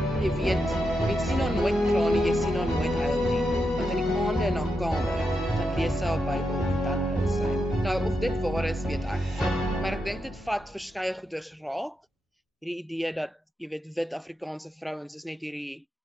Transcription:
Already playing: sub bass D1, cello section D3, viola section G3 A4, analog synth pad A3 B3 A4 B4, french horn section D4, violin section D5 B5
0.16 analog synth bass D2, double bass section D2, viola section G3, synth arpeggio sound G4, taiko low
0.42 sub bass E1, analog synth bass E2, double bass section E2, cello section E3, synth arpeggio sound E3, analog synth pad F#3 G#3 F#4 B4, viola section F#3 G#4, french horn section E4, violin section E5 F#5 B5, taiko
0.71 analog synth bass E2, viola section F#3 G#4, synth arpeggio sound E4, violin section F#5 B5
0.99 double bass section E2, analog synth bass E2, viola section F#3 G#4, violin section F#5 B5, taiko low-mid
1.27 analog synth bass E2, synth arpeggio sound E3, viola section F#3 G#4, violin section F#5 B5, taiko
1.55 double bass section E2, analog synth bass E2, viola section F#3 G#4, cello section G#3, synth arpeggio sound G#3, french horn section G#4, violin section F#5 G#5 B5
1.83 analog synth bass E2, viola section F#3 G#4, synth arpeggio sound G#3, violin section F#5 B5
2.11 double bass section E2, analog synth bass E2, synth arpeggio sound E3, viola section F#3 G#4, violin section F#5 B5, taiko
2.39 analog synth bass E2, viola section F#3 G#4, synth arpeggio sound E4, violin section F#5 B5
2.67 double bass section E2, analog synth bass E2, synth arpeggio sound E3, viola section F#3 G#4, cello section B3, french horn section B4, violin section F#5 B5, taiko
2.95 analog synth bass E2, viola section F#3 G#4, synth arpeggio sound E4, violin section F#5 B5
3.23 double bass section E2, analog synth bass E2, viola section F#3 G#4, violin section F#5 B5, taiko low-mid
3.51 analog synth bass E2, synth arpeggio sound E3, viola section F#3 G#4, violin section F#5 B5, taiko
3.79 double bass section E2, analog synth bass E2, cello section F#3, viola section F#3 G#4, synth arpeggio sound G#3, french horn section F#4, violin section F#5 B5
4.07 analog synth bass E2, viola section F#3 G#4, synth arpeggio sound G#3, violin section F#5 B5
4.35 double bass section E2, analog synth bass E2, synth arpeggio sound E3, viola section F#3 G#4, violin section F#5 B5, taiko
4.64 analog synth bass E2, viola section F#3 G#4, synth arpeggio sound E4, violin section F#5 B5
4.91 sub bass F#1, double bass section F#2, analog synth bass F#2, cello section E3, synth arpeggio sound F#3, analog synth pad F#3 C#4 F#4 C#5, viola section F#3 F#4, french horn section E4, violin section E5 F#5 A5, taiko
5.20 analog synth bass F#2, viola section F#3 F#4, synth arpeggio sound E4, violin section F#5 A5, taiko rim
5.47 double bass section F#2, analog synth bass F#2, viola section F#3 F#4, violin section F#5 A5, taiko low-mid
5.76 analog synth bass F#2, cello section D3, synth arpeggio sound F#3, viola section F#3 F#4, french horn section D4, violin section D5 F#5 A5, taiko
6.03 double bass section F#2, analog synth bass F#2, cello section C#3, viola section F#3 F#4, synth arpeggio sound A3, french horn section C#4, violin section C#5 F#5 A5
6.32 analog synth bass F#2, viola section F#3 F#4, synth arpeggio sound A3, violin section F#5 A5
6.60 analog synth bass F#2, double bass section F#2, viola section F#3 F#4, synth arpeggio sound F#3, violin section F#5 A5, taiko
6.88 analog synth bass F#2, viola section F#3 F#4, synth arpeggio sound E4, violin section F#5 A5, taiko rim
7.16 analog synth bass F#2, double bass section F#2, viola section F#3 F#4, synth arpeggio sound F#3, cello section G#3, french horn section G#4, violin section F#5 G#5 A5, taiko, reverse cymbal
7.43 analog synth bass F#2, viola section F#3 F#4, synth arpeggio sound E4, violin section F#5 A5, taiko rim
7.71 double bass section F#2, analog synth bass F#2, cello section F#3, viola section F#3 F#4, french horn section F#4, violin section F#5 A5, taiko low-mid
8.00 analog synth bass F#2, synth arpeggio sound F#3, viola section F#3 F#4, violin section F#5 A5, taiko
8.27 analog synth bass F#2, double bass section F#2, viola section F#3 F#4, synth arpeggio sound A3, violin section F#5 A5
8.56 analog synth bass F#2, viola section F#3 F#4, synth arpeggio sound A3, violin section F#5 A5
8.84 analog synth bass F#2, double bass section F#2, viola section F#3 F#4, synth arpeggio sound F#3, violin section F#5 A5, taiko
9.11 analog synth bass F#2, viola section F#3 F#4, synth arpeggio sound E4, violin section F#5 A5
9.39 sub bass F#1, double bass section F#2, viola section E3 F#4, cello section F#3, analog synth pad F#3 A3 E4 C#5, french horn section F#4, violin section C#5 F#5 A5, taiko low, impact

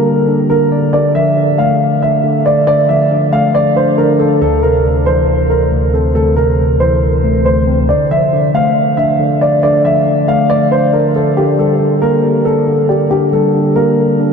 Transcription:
Already playing: tine electric piano D3 G3 A#3 D4 D5, grand piano A#4
0.28 tine electric piano D4
0.50 tine electric piano D3, grand piano A#4
0.72 tine electric piano D5
0.93 tine electric piano D3, grand piano D5
1.15 tine electric piano F3, grand piano E5
1.37 tine electric piano D3
1.58 tine electric piano A3, grand piano F5
2.02 tine electric piano D4, grand piano E5
2.24 tine electric piano D3
2.45 tine electric piano D5, grand piano D5
2.67 tine electric piano D3, grand piano D5
2.89 tine electric piano F3, grand piano E5
3.11 tine electric piano D3
3.32 tine electric piano A3, grand piano F5
3.55 grand piano D5
3.76 tine electric piano D4, grand piano C5
3.98 tine electric piano D3, grand piano A#4
4.19 grand piano A4, tine electric piano D5
4.41 tine electric piano D2, grand piano A4
4.63 tine electric piano C3, grand piano A#4
4.85 tine electric piano D2
5.06 tine electric piano E3, grand piano C5
5.50 grand piano A#4
5.72 tine electric piano D2
5.93 tine electric piano C4, grand piano A4
6.15 tine electric piano D2, grand piano A4
6.37 tine electric piano C3, grand piano A#4
6.59 tine electric piano D2
6.80 tine electric piano E3, grand piano C5
7.24 tine electric piano A3
7.45 tine electric piano D2, grand piano C5
7.67 tine electric piano C4
7.89 tine electric piano D3, grand piano D5
8.11 tine electric piano F3, grand piano E5
8.32 tine electric piano D3
8.54 tine electric piano A3, grand piano F5
8.97 tine electric piano D4, grand piano E5
9.19 tine electric piano D3
9.41 grand piano D5, tine electric piano D5
9.63 tine electric piano D3, grand piano D5
9.84 tine electric piano F3, grand piano E5
10.06 tine electric piano D3
10.28 tine electric piano A3, grand piano F5
10.50 grand piano D5
10.71 tine electric piano D4, grand piano C5
10.93 tine electric piano D3, grand piano A#4
11.15 grand piano A4, tine electric piano D5
11.37 tine electric piano D3, grand piano G4
11.59 tine electric piano G3, grand piano A4
11.80 tine electric piano D3
12.02 tine electric piano A#3, grand piano A#4
12.45 tine electric piano D4, grand piano A4
12.67 tine electric piano D3
12.89 grand piano G4, tine electric piano D5
13.11 tine electric piano D3, grand piano G4
13.32 tine electric piano G3, grand piano A4
13.54 tine electric piano D3
13.76 tine electric piano A#3, grand piano A#4
14.19 tine electric piano D4

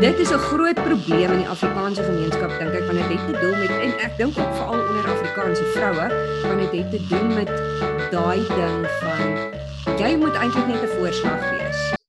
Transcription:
Already playing: fingered electric bass E2, clarinet A4
0.25 fingered electric bass C#2, upright piano C#4 E4 A4, clarinet G4, high conga, high timbale, short guiro
0.42 high timbale, short guiro
0.77 fingered electric bass D2, upright piano D4 F#4 A4, clarinet A4, high conga, high timbale, long guiro
1.11 fingered electric bass D2, upright piano D4 F#4 A4, clarinet A4, high conga, high timbale, long guiro
1.28 fingered electric bass D2, upright piano D4 F#4 A4, clarinet A4, high conga, high timbale, long guiro
1.62 fingered electric bass D2, upright piano D4 F#4 A4, clarinet A4, high conga, high timbale
1.97 fingered electric bass D2, clarinet A4, cowbell, high conga, long guiro
2.31 upright piano D4 F#4 A4, clarinet A4, cowbell, high conga, short guiro
2.49 clarinet B4, short guiro
2.65 fingered electric bass F#2, clarinet A4, cowbell, high conga, long guiro
3.00 fingered electric bass F#2, upright piano D4 F#4 A4, clarinet A4, cowbell, high conga, short guiro
3.17 short guiro
3.34 fingered electric bass A1, clarinet C#5, cowbell, high conga, long guiro
3.53 clarinet E5
3.69 upright piano C#4 E4 A4, cowbell, high conga, short guiro
3.87 short guiro
4.03 fingered electric bass C#2, cowbell, high conga, long guiro
4.37 fingered electric bass C#2, upright piano C#4 E4 G4, cowbell, high conga, low conga, low timbale, short guiro
4.55 short guiro
4.72 fingered electric bass G1, clarinet G4, cowbell, high conga, long guiro
5.06 upright piano D4 G4 B4, clarinet A4, cowbell, high conga, short guiro
5.24 clarinet B4, short guiro
5.40 fingered electric bass B1, clarinet A4, cowbell, high conga, long guiro
5.75 fingered electric bass B1, upright piano D4 G4 B4, clarinet B4, cowbell, high conga, short guiro
5.93 short guiro
6.09 fingered electric bass D2, clarinet A4, cowbell, high conga, long guiro
6.27 clarinet A4
6.43 upright piano D4 F#4 A4, cowbell, high conga, short guiro
6.61 short guiro
6.78 fingered electric bass F#2, cowbell, high conga, long guiro
7.12 fingered electric bass F#2, upright piano D4 F#4 A4, cowbell, high conga, low conga, short guiro
7.30 short guiro
7.47 fingered electric bass D2, clarinet A4, cowbell, high conga, long guiro
7.81 upright piano D4 F#4 A4, clarinet A4, cowbell, high conga, short guiro
7.98 clarinet B4, short guiro
8.15 fingered electric bass F#2, clarinet A4, cowbell, high conga, long guiro
8.49 fingered electric bass E2, upright piano D4 F#4 B4, clarinet A4, cowbell, high conga, short guiro
8.67 short guiro
8.84 fingered electric bass A1, clarinet C#5, cowbell, high conga, long guiro
9.01 clarinet E5, low conga
9.18 upright piano C#4 E4 A4, cowbell, high conga, short guiro
9.36 short guiro
9.53 fingered electric bass C#2, cowbell, high conga, long guiro
9.86 fingered electric bass C#2, upright piano C#4 E4 A4, cowbell, high conga, low conga, short guiro
10.05 short guiro
10.21 fingered electric bass G1, clarinet G4, cowbell, high conga, long guiro
10.55 upright piano B3 D4 G4, clarinet G4, cowbell, high conga, short guiro
10.73 clarinet A4, short guiro
10.90 fingered electric bass B1, cowbell, high conga, long guiro
11.07 clarinet A4
11.24 fingered electric bass B1, upright piano B3 D4 G4, clarinet B4, cowbell, high conga, low timbale, short guiro
11.42 clarinet C#5, short guiro
11.59 fingered electric bass D2, clarinet D5, cowbell, high conga, long guiro
11.92 upright piano A3 D4

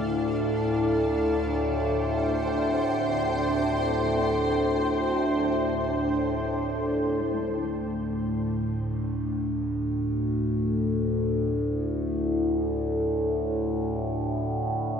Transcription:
Already playing: synth drone D2 A2, ambient pad D4 A4 D5 F5
0.69 ambient pad G5
0.99 ambient pad C5
7.22 synth drone D2 A2

